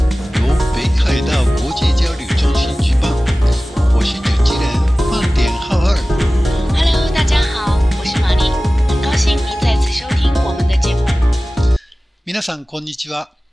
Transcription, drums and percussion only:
0.00 closed hi-hat, shaker
0.11 finger snap, open hi-hat, tambourine, high conga, shaker
0.24 closed hi-hat, tambourine, high conga, shaker
0.35 kick, snare, clap, closed hi-hat, tambourine, shaker
0.49 closed hi-hat, tambourine, shaker
0.60 snare, open hi-hat, tambourine, shaker
0.73 closed hi-hat, tambourine, shaker
0.84 kick, closed hi-hat, tambourine, shaker
0.98 finger snap, closed hi-hat, tambourine, shaker
1.09 open hi-hat, tambourine, shaker
1.22 closed hi-hat, tambourine, high conga, shaker
1.32 finger snap, kick, snare, clap, closed hi-hat, tambourine, shaker
1.46 closed hi-hat, tambourine, shaker
1.57 open hi-hat, tambourine, shaker
1.71 closed hi-hat, tambourine, shaker
1.82 kick, closed hi-hat, tambourine, shaker
1.95 closed hi-hat, tambourine, shaker
2.06 finger snap, open hi-hat, tambourine, shaker
2.19 snare, closed hi-hat, tambourine, shaker
2.30 kick, snare, clap, closed hi-hat, tambourine, shaker
2.44 closed hi-hat, tambourine, shaker
2.54 open hi-hat, tambourine, shaker
2.68 tambourine, shaker
2.79 kick, closed hi-hat, tambourine, shaker
2.92 finger snap, closed hi-hat, tambourine, shaker
3.03 open hi-hat, tambourine, shaker
3.17 closed hi-hat, tambourine, shaker
3.27 kick, snare, clap, closed hi-hat, tambourine, shaker
3.41 closed hi-hat, tambourine, shaker
3.52 open hi-hat, tambourine, shaker
3.66 snare, tambourine, shaker
3.76 kick, closed hi-hat, open hi-hat, tambourine, shaker
3.89 closed hi-hat, tambourine, shaker
4.01 finger snap, open hi-hat, tambourine, high conga, shaker
4.14 closed hi-hat, tambourine, high conga, shaker
4.25 kick, snare, clap, closed hi-hat, shaker
4.39 closed hi-hat, tambourine, shaker
4.49 snare, open hi-hat, tambourine, shaker
4.63 closed hi-hat, tambourine, shaker
4.74 kick, closed hi-hat, tambourine, shaker
4.87 finger snap, closed hi-hat, tambourine, shaker
4.99 open hi-hat, tambourine, shaker
5.12 closed hi-hat, tambourine, high conga, shaker
5.23 finger snap, kick, snare, clap, closed hi-hat, tambourine, shaker
5.37 closed hi-hat, tambourine, shaker
5.47 open hi-hat, tambourine, shaker
5.61 closed hi-hat, tambourine, shaker
5.72 kick, closed hi-hat, tambourine, shaker
5.85 closed hi-hat, tambourine, shaker
5.96 finger snap, open hi-hat, tambourine, shaker
6.09 snare, closed hi-hat, tambourine, shaker
6.20 kick, snare, clap, closed hi-hat, tambourine, shaker
6.34 closed hi-hat, tambourine, high conga, shaker
6.45 open hi-hat, tambourine, shaker
6.59 tambourine, high conga, shaker
6.69 kick, closed hi-hat, tambourine, shaker
6.82 finger snap, closed hi-hat, tambourine, shaker
6.94 open hi-hat, tambourine, shaker
7.07 closed hi-hat, tambourine, shaker
7.18 kick, snare, clap, closed hi-hat, tambourine, shaker
7.32 closed hi-hat, tambourine, shaker
7.43 open hi-hat, tambourine, shaker
7.56 snare, tambourine, shaker
7.67 kick, closed hi-hat, open hi-hat, tambourine, shaker
7.80 closed hi-hat, tambourine, shaker
7.91 finger snap, open hi-hat, tambourine, high conga, shaker
8.05 closed hi-hat, tambourine, high conga, shaker
8.15 kick, snare, clap, closed hi-hat, tambourine, shaker
8.29 closed hi-hat, tambourine, shaker
8.40 snare, open hi-hat, tambourine, shaker
8.54 closed hi-hat, tambourine, shaker
8.64 kick, closed hi-hat, tambourine, shaker
8.78 finger snap, closed hi-hat, tambourine, shaker
8.89 open hi-hat, tambourine, shaker
9.02 closed hi-hat, tambourine, high conga, shaker
9.13 finger snap, kick, snare, clap, closed hi-hat, tambourine, shaker
9.26 closed hi-hat, tambourine, shaker
9.38 open hi-hat, tambourine, shaker
9.51 closed hi-hat, tambourine, shaker
9.62 kick, closed hi-hat, tambourine, shaker
9.75 closed hi-hat, tambourine, shaker
9.86 finger snap, open hi-hat, tambourine, shaker
10.00 snare, closed hi-hat, tambourine, shaker
10.10 kick, snare, clap, closed hi-hat, tambourine, shaker
10.24 closed hi-hat, tambourine, shaker
10.35 open hi-hat, tambourine, shaker
10.48 tambourine, shaker
10.59 kick, closed hi-hat, tambourine, shaker
10.73 finger snap, closed hi-hat, shaker
10.83 open hi-hat, tambourine, shaker
10.98 closed hi-hat, tambourine, shaker
11.08 kick, snare, clap, closed hi-hat, tambourine, shaker
11.22 closed hi-hat, tambourine, shaker
11.32 open hi-hat, tambourine, shaker
11.46 snare, tambourine, shaker
11.57 kick, closed hi-hat, open hi-hat, tambourine, shaker
11.70 closed hi-hat, tambourine, shaker

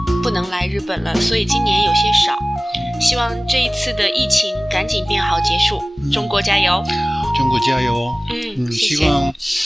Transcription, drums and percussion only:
0.07 kick, closed hi-hat, shaker
0.43 snare, closed hi-hat
0.79 closed hi-hat
1.15 snare, closed hi-hat, shaker
1.50 closed hi-hat, shaker
1.86 closed hi-hat
2.22 closed hi-hat
2.58 closed hi-hat
2.93 closed hi-hat
3.29 closed hi-hat
3.65 closed hi-hat
4.01 closed hi-hat
4.37 closed hi-hat
4.72 closed hi-hat
5.08 closed hi-hat
5.44 closed hi-hat
5.79 closed hi-hat
6.16 closed hi-hat
6.51 closed hi-hat
6.88 closed hi-hat
7.23 closed hi-hat
7.59 closed hi-hat
7.95 closed hi-hat
9.02 kick, crash, shaker

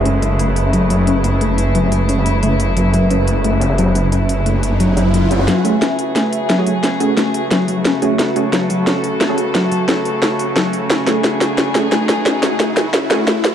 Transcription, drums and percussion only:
0.05 closed hi-hat
0.22 closed hi-hat
0.39 closed hi-hat
0.56 closed hi-hat
0.73 closed hi-hat, open hi-hat
0.90 closed hi-hat
1.07 closed hi-hat
1.24 snare, closed hi-hat
1.40 closed hi-hat
1.58 closed hi-hat
1.75 closed hi-hat
1.84 snare
1.91 closed hi-hat
2.08 closed hi-hat
2.18 snare
2.26 closed hi-hat
2.43 closed hi-hat
2.52 closed hi-hat
2.60 closed hi-hat
2.68 closed hi-hat
2.77 closed hi-hat
2.93 closed hi-hat
3.11 closed hi-hat
3.27 closed hi-hat
3.44 closed hi-hat, open hi-hat
3.61 snare, closed hi-hat
3.70 snare, closed hi-hat
3.78 snare, closed hi-hat
3.86 snare, closed hi-hat
3.95 snare, closed hi-hat
4.04 closed hi-hat
4.12 closed hi-hat
4.29 closed hi-hat
4.46 closed hi-hat
4.54 snare
4.63 closed hi-hat
4.80 closed hi-hat
4.88 snare
4.97 snare, closed hi-hat
5.14 closed hi-hat
5.30 snare, closed hi-hat
5.39 snare, closed hi-hat
5.48 snare, closed hi-hat
5.65 closed hi-hat
5.82 snare, closed hi-hat
5.99 closed hi-hat
6.16 snare, closed hi-hat
6.33 closed hi-hat
6.50 snare, closed hi-hat
6.67 closed hi-hat
6.83 snare, closed hi-hat
7.00 closed hi-hat
7.17 snare, closed hi-hat
7.34 closed hi-hat
7.51 snare, closed hi-hat
7.68 closed hi-hat
7.85 snare, closed hi-hat
8.02 closed hi-hat
8.19 snare, closed hi-hat
8.36 closed hi-hat
8.53 snare, closed hi-hat
8.70 closed hi-hat
8.87 snare, closed hi-hat
9.04 closed hi-hat
9.21 snare, closed hi-hat
9.38 closed hi-hat
9.55 snare, closed hi-hat
9.72 closed hi-hat
9.89 snare, closed hi-hat
10.05 closed hi-hat
10.22 snare, closed hi-hat
10.39 closed hi-hat
10.56 snare, closed hi-hat
10.73 closed hi-hat
10.90 snare, closed hi-hat
11.07 snare, closed hi-hat
11.24 snare, closed hi-hat
11.41 snare, closed hi-hat
11.58 snare, closed hi-hat
11.75 snare, closed hi-hat
11.92 snare, closed hi-hat
12.09 snare, closed hi-hat
12.26 snare, closed hi-hat
12.43 snare, closed hi-hat
12.60 snare, closed hi-hat
12.77 snare, closed hi-hat
12.94 snare, closed hi-hat
13.11 snare, closed hi-hat
13.28 snare, closed hi-hat
13.44 snare, closed hi-hat

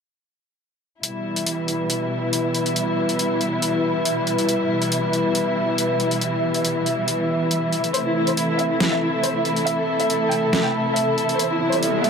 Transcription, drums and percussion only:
1.03 closed hi-hat
1.36 closed hi-hat
1.46 closed hi-hat
1.68 closed hi-hat
1.90 closed hi-hat
2.33 closed hi-hat
2.54 closed hi-hat
2.66 closed hi-hat
2.76 closed hi-hat
3.09 closed hi-hat
3.19 closed hi-hat
3.41 closed hi-hat
3.62 closed hi-hat
4.05 closed hi-hat
4.27 closed hi-hat
4.38 closed hi-hat
4.49 closed hi-hat
4.82 closed hi-hat
4.92 closed hi-hat
5.13 closed hi-hat
5.35 closed hi-hat
5.78 closed hi-hat
6.00 closed hi-hat
6.11 closed hi-hat
6.21 closed hi-hat
6.54 closed hi-hat
6.65 closed hi-hat
6.86 closed hi-hat
7.08 closed hi-hat
7.51 closed hi-hat
7.73 closed hi-hat
7.84 closed hi-hat
7.94 closed hi-hat
8.27 closed hi-hat
8.37 closed hi-hat
8.59 closed hi-hat
8.80 snare, closed hi-hat
9.24 closed hi-hat
9.45 closed hi-hat
9.56 closed hi-hat
9.67 closed hi-hat
10.00 closed hi-hat
10.10 closed hi-hat
10.31 closed hi-hat
10.53 snare, closed hi-hat
10.96 closed hi-hat
11.18 closed hi-hat
11.29 closed hi-hat
11.39 closed hi-hat
11.72 closed hi-hat
11.83 closed hi-hat
12.04 closed hi-hat

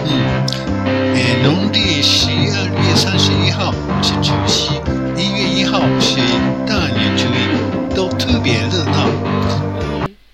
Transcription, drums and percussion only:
0.28 kick, open hi-hat, shaker
0.47 shaker
0.67 kick, open hi-hat, shaker
1.06 open hi-hat
1.24 shaker
1.42 snare, open hi-hat, shaker
1.80 kick, open hi-hat, shaker
2.19 kick, open hi-hat, shaker
2.57 open hi-hat, shaker
2.95 snare, open hi-hat, shaker
3.33 kick, open hi-hat, shaker
3.53 shaker
3.72 kick, open hi-hat, shaker
4.10 open hi-hat
4.29 shaker
4.49 snare, open hi-hat, shaker
4.86 kick, open hi-hat
5.05 snare, shaker
5.24 open hi-hat, shaker
5.61 open hi-hat, shaker
5.80 shaker
5.99 snare, open hi-hat, shaker
6.37 kick, open hi-hat, shaker
6.57 shaker
6.76 kick, open hi-hat, shaker
7.15 open hi-hat
7.33 shaker
7.52 snare, open hi-hat, shaker
7.90 kick, open hi-hat, shaker
8.09 shaker
8.28 kick, open hi-hat, shaker
8.65 open hi-hat, shaker
9.04 snare, open hi-hat, shaker
9.42 kick, open hi-hat, shaker
9.61 shaker
9.80 kick, open hi-hat, shaker

